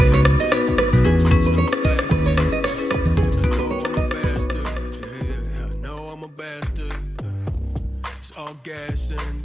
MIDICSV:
0, 0, Header, 1, 5, 480
1, 0, Start_track
1, 0, Tempo, 530973
1, 1189, Time_signature, 4, 2, 24, 8
1, 8301, End_track
2, 0, Start_track
2, 0, Title_t, "Nylon-string guitar"
2, 0, Program_c, 0, 24
2, 121, Note_on_c, 0, 73, 76
2, 176, Note_off_c, 0, 73, 0
2, 362, Note_on_c, 0, 75, 62
2, 471, Note_off_c, 0, 75, 0
2, 471, Note_on_c, 0, 73, 81
2, 537, Note_off_c, 0, 73, 0
2, 709, Note_on_c, 0, 71, 82
2, 776, Note_off_c, 0, 71, 0
2, 949, Note_on_c, 0, 68, 70
2, 1016, Note_off_c, 0, 68, 0
2, 1321, Note_on_c, 0, 71, 77
2, 1376, Note_off_c, 0, 71, 0
2, 1429, Note_on_c, 0, 73, 81
2, 1495, Note_off_c, 0, 73, 0
2, 1668, Note_on_c, 0, 75, 73
2, 1735, Note_off_c, 0, 75, 0
2, 1909, Note_on_c, 0, 71, 73
2, 2041, Note_off_c, 0, 71, 0
2, 2041, Note_on_c, 0, 73, 76
2, 2096, Note_off_c, 0, 73, 0
2, 2281, Note_on_c, 0, 75, 65
2, 2335, Note_off_c, 0, 75, 0
2, 2390, Note_on_c, 0, 73, 82
2, 2456, Note_off_c, 0, 73, 0
2, 2629, Note_on_c, 0, 71, 85
2, 2696, Note_off_c, 0, 71, 0
2, 2869, Note_on_c, 0, 68, 70
2, 2936, Note_off_c, 0, 68, 0
2, 3241, Note_on_c, 0, 71, 76
2, 3295, Note_off_c, 0, 71, 0
2, 3349, Note_on_c, 0, 73, 78
2, 3416, Note_off_c, 0, 73, 0
2, 3587, Note_on_c, 0, 75, 75
2, 3655, Note_off_c, 0, 75, 0
2, 3829, Note_on_c, 0, 71, 76
2, 3896, Note_off_c, 0, 71, 0
2, 3960, Note_on_c, 0, 73, 73
2, 4015, Note_off_c, 0, 73, 0
2, 4200, Note_on_c, 0, 75, 66
2, 4308, Note_off_c, 0, 75, 0
2, 4308, Note_on_c, 0, 73, 78
2, 4375, Note_off_c, 0, 73, 0
2, 4548, Note_on_c, 0, 71, 82
2, 4615, Note_off_c, 0, 71, 0
2, 4789, Note_on_c, 0, 68, 70
2, 4856, Note_off_c, 0, 68, 0
2, 5161, Note_on_c, 0, 71, 76
2, 5268, Note_off_c, 0, 71, 0
2, 5268, Note_on_c, 0, 73, 83
2, 5335, Note_off_c, 0, 73, 0
2, 5509, Note_on_c, 0, 75, 76
2, 5576, Note_off_c, 0, 75, 0
2, 5749, Note_on_c, 0, 71, 72
2, 5816, Note_off_c, 0, 71, 0
2, 5881, Note_on_c, 0, 73, 73
2, 5935, Note_off_c, 0, 73, 0
2, 6121, Note_on_c, 0, 75, 64
2, 6176, Note_off_c, 0, 75, 0
2, 6229, Note_on_c, 0, 73, 76
2, 6296, Note_off_c, 0, 73, 0
2, 6468, Note_on_c, 0, 71, 83
2, 6535, Note_off_c, 0, 71, 0
2, 6709, Note_on_c, 0, 68, 69
2, 6776, Note_off_c, 0, 68, 0
2, 8301, End_track
3, 0, Start_track
3, 0, Title_t, "Marimba"
3, 0, Program_c, 1, 12
3, 0, Note_on_c, 1, 59, 75
3, 0, Note_on_c, 1, 63, 68
3, 0, Note_on_c, 1, 66, 66
3, 0, Note_on_c, 1, 71, 82
3, 129, Note_off_c, 1, 59, 0
3, 129, Note_off_c, 1, 63, 0
3, 131, Note_off_c, 1, 66, 0
3, 131, Note_off_c, 1, 71, 0
3, 465, Note_on_c, 1, 59, 77
3, 467, Note_on_c, 1, 63, 69
3, 469, Note_on_c, 1, 66, 64
3, 471, Note_on_c, 1, 71, 81
3, 608, Note_off_c, 1, 59, 0
3, 609, Note_off_c, 1, 63, 0
3, 610, Note_off_c, 1, 66, 0
3, 611, Note_off_c, 1, 71, 0
3, 837, Note_on_c, 1, 59, 78
3, 839, Note_on_c, 1, 63, 71
3, 841, Note_on_c, 1, 66, 71
3, 842, Note_on_c, 1, 71, 84
3, 940, Note_off_c, 1, 71, 0
3, 945, Note_on_c, 1, 61, 84
3, 947, Note_on_c, 1, 64, 80
3, 949, Note_on_c, 1, 68, 83
3, 951, Note_on_c, 1, 71, 100
3, 958, Note_off_c, 1, 59, 0
3, 959, Note_off_c, 1, 63, 0
3, 960, Note_off_c, 1, 66, 0
3, 1170, Note_off_c, 1, 61, 0
3, 1171, Note_off_c, 1, 64, 0
3, 1171, Note_off_c, 1, 68, 0
3, 1172, Note_off_c, 1, 71, 0
3, 1184, Note_on_c, 1, 61, 92
3, 1187, Note_on_c, 1, 64, 84
3, 1188, Note_on_c, 1, 68, 84
3, 1190, Note_on_c, 1, 71, 102
3, 1327, Note_off_c, 1, 61, 0
3, 1329, Note_off_c, 1, 64, 0
3, 1329, Note_off_c, 1, 68, 0
3, 1330, Note_off_c, 1, 71, 0
3, 1557, Note_on_c, 1, 61, 71
3, 1559, Note_on_c, 1, 64, 66
3, 1561, Note_on_c, 1, 68, 67
3, 1562, Note_on_c, 1, 71, 81
3, 1678, Note_off_c, 1, 61, 0
3, 1679, Note_off_c, 1, 64, 0
3, 1680, Note_off_c, 1, 68, 0
3, 1681, Note_off_c, 1, 71, 0
3, 1905, Note_on_c, 1, 61, 73
3, 1907, Note_on_c, 1, 64, 69
3, 1908, Note_on_c, 1, 68, 70
3, 1910, Note_on_c, 1, 71, 83
3, 2048, Note_off_c, 1, 61, 0
3, 2049, Note_off_c, 1, 64, 0
3, 2049, Note_off_c, 1, 68, 0
3, 2050, Note_off_c, 1, 71, 0
3, 2145, Note_on_c, 1, 61, 88
3, 2146, Note_on_c, 1, 64, 81
3, 2149, Note_on_c, 1, 68, 81
3, 2150, Note_on_c, 1, 71, 95
3, 2288, Note_off_c, 1, 61, 0
3, 2289, Note_off_c, 1, 64, 0
3, 2290, Note_off_c, 1, 68, 0
3, 2291, Note_off_c, 1, 71, 0
3, 2517, Note_on_c, 1, 61, 78
3, 2519, Note_on_c, 1, 64, 67
3, 2521, Note_on_c, 1, 68, 66
3, 2523, Note_on_c, 1, 71, 83
3, 2638, Note_off_c, 1, 61, 0
3, 2639, Note_off_c, 1, 64, 0
3, 2640, Note_off_c, 1, 68, 0
3, 2641, Note_off_c, 1, 71, 0
3, 2866, Note_on_c, 1, 61, 70
3, 2868, Note_on_c, 1, 64, 68
3, 2869, Note_on_c, 1, 68, 66
3, 2872, Note_on_c, 1, 71, 76
3, 3008, Note_off_c, 1, 61, 0
3, 3009, Note_off_c, 1, 64, 0
3, 3010, Note_off_c, 1, 68, 0
3, 3011, Note_off_c, 1, 71, 0
3, 3107, Note_on_c, 1, 59, 89
3, 3108, Note_on_c, 1, 63, 83
3, 3110, Note_on_c, 1, 66, 82
3, 3112, Note_on_c, 1, 71, 97
3, 3448, Note_off_c, 1, 59, 0
3, 3449, Note_off_c, 1, 63, 0
3, 3450, Note_off_c, 1, 66, 0
3, 3450, Note_off_c, 1, 71, 0
3, 3478, Note_on_c, 1, 59, 73
3, 3480, Note_on_c, 1, 63, 64
3, 3482, Note_on_c, 1, 66, 65
3, 3483, Note_on_c, 1, 71, 78
3, 3598, Note_off_c, 1, 59, 0
3, 3599, Note_off_c, 1, 63, 0
3, 3600, Note_off_c, 1, 66, 0
3, 3601, Note_off_c, 1, 71, 0
3, 3826, Note_on_c, 1, 59, 74
3, 3828, Note_on_c, 1, 63, 68
3, 3829, Note_on_c, 1, 66, 67
3, 3831, Note_on_c, 1, 71, 84
3, 3968, Note_off_c, 1, 59, 0
3, 3969, Note_off_c, 1, 63, 0
3, 3970, Note_off_c, 1, 66, 0
3, 3971, Note_off_c, 1, 71, 0
3, 4305, Note_on_c, 1, 59, 70
3, 4307, Note_on_c, 1, 63, 64
3, 4309, Note_on_c, 1, 66, 67
3, 4311, Note_on_c, 1, 71, 77
3, 4448, Note_off_c, 1, 59, 0
3, 4449, Note_off_c, 1, 63, 0
3, 4450, Note_off_c, 1, 66, 0
3, 4451, Note_off_c, 1, 71, 0
3, 4677, Note_on_c, 1, 59, 77
3, 4679, Note_on_c, 1, 63, 71
3, 4680, Note_on_c, 1, 66, 70
3, 4683, Note_on_c, 1, 71, 82
3, 4781, Note_off_c, 1, 71, 0
3, 4786, Note_on_c, 1, 61, 84
3, 4787, Note_on_c, 1, 64, 82
3, 4789, Note_on_c, 1, 68, 78
3, 4791, Note_on_c, 1, 71, 95
3, 4798, Note_off_c, 1, 59, 0
3, 4799, Note_off_c, 1, 63, 0
3, 4799, Note_off_c, 1, 66, 0
3, 5010, Note_off_c, 1, 61, 0
3, 5011, Note_off_c, 1, 64, 0
3, 5012, Note_off_c, 1, 68, 0
3, 5013, Note_off_c, 1, 71, 0
3, 5025, Note_on_c, 1, 61, 90
3, 5028, Note_on_c, 1, 64, 81
3, 5029, Note_on_c, 1, 68, 78
3, 5031, Note_on_c, 1, 71, 99
3, 5168, Note_off_c, 1, 61, 0
3, 5169, Note_off_c, 1, 64, 0
3, 5170, Note_off_c, 1, 68, 0
3, 5171, Note_off_c, 1, 71, 0
3, 5397, Note_on_c, 1, 61, 72
3, 5399, Note_on_c, 1, 64, 67
3, 5400, Note_on_c, 1, 68, 66
3, 5402, Note_on_c, 1, 71, 80
3, 5518, Note_off_c, 1, 61, 0
3, 5519, Note_off_c, 1, 64, 0
3, 5520, Note_off_c, 1, 68, 0
3, 5521, Note_off_c, 1, 71, 0
3, 5746, Note_on_c, 1, 61, 71
3, 5747, Note_on_c, 1, 64, 64
3, 5749, Note_on_c, 1, 68, 67
3, 5751, Note_on_c, 1, 71, 80
3, 5888, Note_off_c, 1, 61, 0
3, 5889, Note_off_c, 1, 64, 0
3, 5890, Note_off_c, 1, 68, 0
3, 5891, Note_off_c, 1, 71, 0
3, 5984, Note_on_c, 1, 61, 84
3, 5986, Note_on_c, 1, 64, 80
3, 5988, Note_on_c, 1, 68, 82
3, 5990, Note_on_c, 1, 71, 95
3, 6128, Note_off_c, 1, 61, 0
3, 6128, Note_off_c, 1, 64, 0
3, 6130, Note_off_c, 1, 68, 0
3, 6131, Note_off_c, 1, 71, 0
3, 6358, Note_on_c, 1, 61, 70
3, 6359, Note_on_c, 1, 64, 65
3, 6361, Note_on_c, 1, 68, 67
3, 6364, Note_on_c, 1, 71, 80
3, 6478, Note_off_c, 1, 61, 0
3, 6479, Note_off_c, 1, 64, 0
3, 6480, Note_off_c, 1, 68, 0
3, 6481, Note_off_c, 1, 71, 0
3, 6706, Note_on_c, 1, 61, 72
3, 6707, Note_on_c, 1, 64, 65
3, 6710, Note_on_c, 1, 68, 65
3, 6711, Note_on_c, 1, 71, 76
3, 6848, Note_off_c, 1, 61, 0
3, 6849, Note_off_c, 1, 64, 0
3, 6850, Note_off_c, 1, 68, 0
3, 6851, Note_off_c, 1, 71, 0
3, 8301, End_track
4, 0, Start_track
4, 0, Title_t, "Fingered electric bass"
4, 0, Program_c, 2, 33
4, 0, Note_on_c, 2, 37, 89
4, 304, Note_off_c, 2, 37, 0
4, 840, Note_on_c, 2, 35, 86
4, 932, Note_off_c, 2, 35, 0
4, 948, Note_on_c, 2, 40, 91
4, 1467, Note_off_c, 2, 40, 0
4, 1908, Note_on_c, 2, 39, 88
4, 2224, Note_off_c, 2, 39, 0
4, 2761, Note_on_c, 2, 40, 89
4, 2964, Note_off_c, 2, 40, 0
4, 3000, Note_on_c, 2, 30, 90
4, 3092, Note_off_c, 2, 30, 0
4, 8301, End_track
5, 0, Start_track
5, 0, Title_t, "Drums"
5, 119, Note_on_c, 9, 82, 49
5, 210, Note_off_c, 9, 82, 0
5, 225, Note_on_c, 9, 82, 85
5, 227, Note_on_c, 9, 37, 92
5, 315, Note_off_c, 9, 82, 0
5, 318, Note_off_c, 9, 37, 0
5, 363, Note_on_c, 9, 82, 49
5, 453, Note_off_c, 9, 82, 0
5, 468, Note_on_c, 9, 37, 82
5, 558, Note_off_c, 9, 37, 0
5, 604, Note_on_c, 9, 82, 53
5, 694, Note_off_c, 9, 82, 0
5, 708, Note_on_c, 9, 37, 90
5, 709, Note_on_c, 9, 82, 76
5, 798, Note_off_c, 9, 37, 0
5, 799, Note_off_c, 9, 82, 0
5, 842, Note_on_c, 9, 82, 54
5, 933, Note_off_c, 9, 82, 0
5, 1081, Note_on_c, 9, 82, 61
5, 1171, Note_off_c, 9, 82, 0
5, 1188, Note_on_c, 9, 36, 109
5, 1188, Note_on_c, 9, 82, 73
5, 1278, Note_off_c, 9, 36, 0
5, 1278, Note_off_c, 9, 82, 0
5, 1319, Note_on_c, 9, 82, 55
5, 1410, Note_off_c, 9, 82, 0
5, 1560, Note_on_c, 9, 37, 93
5, 1560, Note_on_c, 9, 82, 52
5, 1650, Note_off_c, 9, 37, 0
5, 1650, Note_off_c, 9, 82, 0
5, 1668, Note_on_c, 9, 82, 66
5, 1669, Note_on_c, 9, 36, 82
5, 1759, Note_off_c, 9, 82, 0
5, 1760, Note_off_c, 9, 36, 0
5, 1797, Note_on_c, 9, 37, 92
5, 1798, Note_on_c, 9, 82, 50
5, 1887, Note_off_c, 9, 37, 0
5, 1889, Note_off_c, 9, 82, 0
5, 1909, Note_on_c, 9, 36, 90
5, 1999, Note_off_c, 9, 36, 0
5, 2039, Note_on_c, 9, 82, 50
5, 2129, Note_off_c, 9, 82, 0
5, 2144, Note_on_c, 9, 82, 80
5, 2147, Note_on_c, 9, 37, 90
5, 2235, Note_off_c, 9, 82, 0
5, 2237, Note_off_c, 9, 37, 0
5, 2282, Note_on_c, 9, 82, 49
5, 2372, Note_off_c, 9, 82, 0
5, 2387, Note_on_c, 9, 37, 87
5, 2477, Note_off_c, 9, 37, 0
5, 2524, Note_on_c, 9, 82, 56
5, 2614, Note_off_c, 9, 82, 0
5, 2627, Note_on_c, 9, 37, 81
5, 2628, Note_on_c, 9, 82, 82
5, 2717, Note_off_c, 9, 37, 0
5, 2719, Note_off_c, 9, 82, 0
5, 2762, Note_on_c, 9, 82, 51
5, 2852, Note_off_c, 9, 82, 0
5, 2868, Note_on_c, 9, 36, 89
5, 2958, Note_off_c, 9, 36, 0
5, 3001, Note_on_c, 9, 82, 62
5, 3092, Note_off_c, 9, 82, 0
5, 3108, Note_on_c, 9, 36, 110
5, 3108, Note_on_c, 9, 82, 72
5, 3198, Note_off_c, 9, 82, 0
5, 3199, Note_off_c, 9, 36, 0
5, 3239, Note_on_c, 9, 82, 53
5, 3329, Note_off_c, 9, 82, 0
5, 3480, Note_on_c, 9, 37, 89
5, 3480, Note_on_c, 9, 82, 50
5, 3570, Note_off_c, 9, 37, 0
5, 3570, Note_off_c, 9, 82, 0
5, 3589, Note_on_c, 9, 82, 62
5, 3590, Note_on_c, 9, 36, 88
5, 3679, Note_off_c, 9, 82, 0
5, 3680, Note_off_c, 9, 36, 0
5, 3716, Note_on_c, 9, 37, 93
5, 3717, Note_on_c, 9, 82, 51
5, 3806, Note_off_c, 9, 37, 0
5, 3808, Note_off_c, 9, 82, 0
5, 3829, Note_on_c, 9, 36, 90
5, 3919, Note_off_c, 9, 36, 0
5, 3959, Note_on_c, 9, 82, 48
5, 4049, Note_off_c, 9, 82, 0
5, 4064, Note_on_c, 9, 82, 81
5, 4067, Note_on_c, 9, 37, 90
5, 4155, Note_off_c, 9, 82, 0
5, 4157, Note_off_c, 9, 37, 0
5, 4203, Note_on_c, 9, 82, 48
5, 4293, Note_off_c, 9, 82, 0
5, 4307, Note_on_c, 9, 37, 85
5, 4398, Note_off_c, 9, 37, 0
5, 4444, Note_on_c, 9, 82, 53
5, 4534, Note_off_c, 9, 82, 0
5, 4547, Note_on_c, 9, 37, 86
5, 4548, Note_on_c, 9, 82, 81
5, 4637, Note_off_c, 9, 37, 0
5, 4638, Note_off_c, 9, 82, 0
5, 4682, Note_on_c, 9, 82, 49
5, 4773, Note_off_c, 9, 82, 0
5, 4921, Note_on_c, 9, 82, 60
5, 5011, Note_off_c, 9, 82, 0
5, 5028, Note_on_c, 9, 82, 74
5, 5118, Note_off_c, 9, 82, 0
5, 5160, Note_on_c, 9, 82, 53
5, 5250, Note_off_c, 9, 82, 0
5, 5400, Note_on_c, 9, 37, 88
5, 5401, Note_on_c, 9, 82, 47
5, 5491, Note_off_c, 9, 37, 0
5, 5491, Note_off_c, 9, 82, 0
5, 5509, Note_on_c, 9, 82, 65
5, 5599, Note_off_c, 9, 82, 0
5, 5636, Note_on_c, 9, 37, 92
5, 5637, Note_on_c, 9, 82, 50
5, 5726, Note_off_c, 9, 37, 0
5, 5728, Note_off_c, 9, 82, 0
5, 5749, Note_on_c, 9, 82, 51
5, 5840, Note_off_c, 9, 82, 0
5, 5879, Note_on_c, 9, 82, 49
5, 5969, Note_off_c, 9, 82, 0
5, 5984, Note_on_c, 9, 82, 79
5, 5987, Note_on_c, 9, 37, 89
5, 6075, Note_off_c, 9, 82, 0
5, 6077, Note_off_c, 9, 37, 0
5, 6123, Note_on_c, 9, 82, 46
5, 6213, Note_off_c, 9, 82, 0
5, 6228, Note_on_c, 9, 37, 82
5, 6228, Note_on_c, 9, 82, 45
5, 6318, Note_off_c, 9, 37, 0
5, 6318, Note_off_c, 9, 82, 0
5, 6364, Note_on_c, 9, 82, 53
5, 6454, Note_off_c, 9, 82, 0
5, 6467, Note_on_c, 9, 37, 84
5, 6469, Note_on_c, 9, 82, 76
5, 6558, Note_off_c, 9, 37, 0
5, 6559, Note_off_c, 9, 82, 0
5, 6603, Note_on_c, 9, 82, 51
5, 6693, Note_off_c, 9, 82, 0
5, 6711, Note_on_c, 9, 82, 46
5, 6802, Note_off_c, 9, 82, 0
5, 6842, Note_on_c, 9, 82, 61
5, 6932, Note_off_c, 9, 82, 0
5, 8301, End_track
0, 0, End_of_file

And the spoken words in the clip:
it, yeah. Folks comes blasted. And I know I'm a bastard, yeah, yeah. I know I'm a bastard. It's all gas and